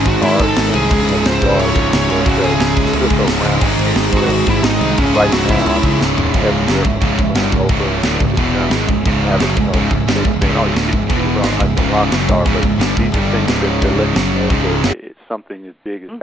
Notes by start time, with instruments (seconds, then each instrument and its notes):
Already playing: picked electric bass G#1, distorted electric guitar G#2 D#3 G#3 C4 D#4 G#4, analog synth pad C5 D#5 G#5 D#6
0.05 lead electric guitar F#4, kick, crash
0.22 picked electric bass G#2, lead electric guitar E4, crash
0.39 picked electric bass G#2, distorted electric guitar D#3 G#3, lead electric guitar A4, kick, crash
0.43 distorted electric guitar G#2
0.56 picked electric bass G#1, distorted electric guitar G#2 D#3 G#3, snare, crash
0.73 picked electric bass C2, distorted electric guitar D#3 G#3 C4 D#4 G#4, lead electric guitar G#4, crash
0.78 distorted electric guitar G#2
0.91 picked electric bass C#1, distorted electric guitar C#2 G#2 C#3 G#3 E4, analog synth pad C#4 E5 E6, kick, crash
1.08 picked electric bass C#1, crash
1.24 picked electric bass C#1, lead electric guitar C5, snare, crash
1.42 picked electric bass C#1, kick, crash
1.57 picked electric bass C#1, lead electric guitar C#5, crash
1.75 picked electric bass C#1, distorted electric guitar C#2 G#2 C#3, kick, crash
1.92 picked electric bass C#1, distorted electric guitar C#2 G#2 C#3, lead electric guitar C#5, snare, crash
2.09 picked electric bass C#1, distorted electric guitar C#2 G#2 C#3 G#3 E4, lead electric guitar C#5, crash
2.24 picked electric bass C#1, distorted electric guitar C#2 G#2 C#3 G#3, lead electric guitar F#4, kick, crash
2.28 distorted electric guitar E4
2.42 picked electric bass C#1, lead electric guitar G#4, crash
2.59 picked electric bass C#1, snare, crash
2.77 kick, crash
2.86 snare
2.93 picked electric bass C#2, crash
3.09 picked electric bass C#2, distorted electric guitar G#2 C#3, kick, crash
3.13 distorted electric guitar C#2
3.26 picked electric bass C#1, distorted electric guitar C#2 G#2 C#3, snare, crash
3.43 picked electric bass C#1, distorted electric guitar G#2 C#3 G#3 E4, crash
3.47 distorted electric guitar C#2
3.60 picked electric bass G#1, distorted electric guitar G#2 D#3 G#3 C4 D#4 G#4, analog synth pad C5 D#5 D#6, kick, crash
3.78 picked electric bass G#1, crash
3.94 picked electric bass G#1, snare, crash
4.12 picked electric bass G#1, kick, crash
4.17 lead electric guitar F#4
4.27 picked electric bass G#1, crash
4.46 picked electric bass G#1, distorted electric guitar G#2 D#3 G#3, lead electric guitar E4, kick, crash
4.62 picked electric bass G#1, distorted electric guitar G#2 D#3 G#3, lead electric guitar D#4, snare, crash
4.79 picked electric bass C2, distorted electric guitar D#3 G#3 C4 D#4 G#4, crash
4.84 distorted electric guitar G#2
4.96 picked electric bass C#1, distorted electric guitar C#2 G#2 C#3 G#3, lead electric guitar C#4, analog synth pad C#5 E5 E6, kick, crash
5.00 distorted electric guitar E4
5.14 picked electric bass C#1, lead electric guitar G#4, crash
5.31 picked electric bass C#1, lead electric guitar F#4, snare, crash
5.48 lead electric guitar E4, kick, crash
5.58 snare
5.66 picked electric bass C#2, crash
5.83 picked electric bass C#2, distorted electric guitar C#2 G#2 C#3, kick, crash
6.00 picked electric bass C#1, distorted electric guitar C#2 G#2 C#3, snare
6.16 picked electric bass C#1, distorted electric guitar C#2 G#2 C#3 G#3 E4, floor tom
6.34 picked electric bass C#1, distorted electric guitar C#2 G#2 C#3, analog synth pad G#3 E4 C#5 E5, kick, crash
6.67 picked electric bass F#1, distorted electric guitar F#2 C#3 F#3, snare, crash
6.85 picked electric bass C#1, distorted electric guitar C#2 G#2, kick
7.01 picked electric bass C#1, distorted electric guitar C#2 G#2 C#3, kick, crash
7.18 picked electric bass C#1, distorted electric guitar C#2 G#2, kick
7.35 picked electric bass G1, distorted electric guitar G2 D3 G3, snare, crash
7.52 picked electric bass C#1, distorted electric guitar C#2 G#2, kick
7.69 picked electric bass C#1, distorted electric guitar C#2 G#2 C#3, kick, crash
8.03 picked electric bass D1, distorted electric guitar D2 A2 D3, snare, crash
8.20 picked electric bass C#1, distorted electric guitar C#2 G#2, kick
8.35 picked electric bass E1, distorted electric guitar E2 B2 E3, analog synth pad E3 B3 B4 E5, kick, crash
8.70 picked electric bass G#1, distorted electric guitar G#2 D#3 G#3, analog synth pad C#4 G#4, snare, crash
8.88 picked electric bass C#1, distorted electric guitar C#2 G#2, kick
9.05 picked electric bass C#1, distorted electric guitar C#2 G#2 C#3, kick, crash
9.39 picked electric bass F#1, distorted electric guitar F#2 C#3 F#3, snare, crash
9.57 distorted electric guitar C#2 G#2, kick
9.73 picked electric bass C#1, distorted electric guitar C#2 G#2 C#3, kick, crash
9.91 picked electric bass C#1, distorted electric guitar C#2 G#2, kick
10.07 picked electric bass G1, distorted electric guitar G2 D3 G3, snare, crash
10.25 picked electric bass C#1, distorted electric guitar C#2 G#2, kick
10.41 picked electric bass C#1, distorted electric guitar C#2 G#2 C#3, kick, crash
10.75 picked electric bass D1, distorted electric guitar D2 A2 D3, snare, crash
10.93 picked electric bass C#1, distorted electric guitar C#2 G#2, kick
11.09 picked electric bass E1, distorted electric guitar E2 B2 E3, analog synth pad B3 B4, kick, crash
11.42 picked electric bass G#1, distorted electric guitar G#2 D#3 G#3, analog synth pad E3 C#4 G#4 E5, snare, crash
11.60 picked electric bass C#1, distorted electric guitar C#2 G#2, kick
11.76 picked electric bass C#1, distorted electric guitar C#2 G#2 C#3, kick, crash
12.11 picked electric bass F#1, distorted electric guitar F#2 C#3 F#3, snare, crash
12.29 picked electric bass C#1, distorted electric guitar C#2 G#2, kick
12.45 picked electric bass C#1, distorted electric guitar C#2 G#2 C#3, kick, crash
12.63 picked electric bass C#1, distorted electric guitar C#2 G#2, kick
12.78 picked electric bass G1, distorted electric guitar G2 D3 G3, snare, crash
12.97 picked electric bass C#1, distorted electric guitar C#2 G#2, kick
13.13 picked electric bass G1, distorted electric guitar G2 D3 G3, analog synth pad D3 G3 G4 D5, kick, crash
13.46 picked electric bass C#1, distorted electric guitar C#2 G#2 C#3, analog synth pad C#3 G#3 E4 C#5, snare, crash
13.82 kick, crash
14.15 picked electric bass F#1, distorted electric guitar F#2 C#3 F#3, analog synth pad C#3 F#3 F#4, snare, crash
14.50 picked electric bass C#1, distorted electric guitar C#2 G#2 C#3, analog synth pad G#3 E4, kick, crash
14.83 picked electric bass F#1, distorted electric guitar F#2 C#3 F#3, snare, crash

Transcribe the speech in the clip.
our changing of the guard, if you will say, took around the world. And right now, I mean, from everywhere, from him going over and going to Germany and having, you know, they were saying, oh, he's getting treated like a rock star. But these are things that, that let you know that it, something as big is mm-hmm.